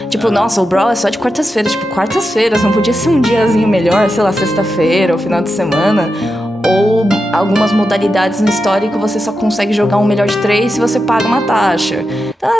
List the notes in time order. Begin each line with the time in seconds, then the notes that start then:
Already playing: C#3 G#3 C#4 G#4
0.29 F4
0.74 C#4
1.19 F4
1.66 C#4 C5
2.10 F4 C#5
2.55 F2 C5
3.02 C3
3.24 A#4
3.46 D#3
3.91 G#3 G#4
4.37 D#3 C5
4.83 C4
5.29 G#3
5.72 D#3 D5
6.21 A#2
6.64 F3 G5
7.11 D4 F5
7.56 F4 D5
8.02 D4
8.47 F4 A#4
8.92 D4
9.36 F4
9.82 C3
10.28 G3 G4
10.74 D#4
11.19 G3 C5
11.64 D#4
12.09 C3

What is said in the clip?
tipo, nossa, o Brawl é só de quartas-feiras. Tipo, quartas-feiras, não podia ser um diazinho melhor, sei lá, sexta-feira ou final de semana. Ou algumas modalidades no histórico você só consegue jogar um melhor de três se você paga uma taxa. Então,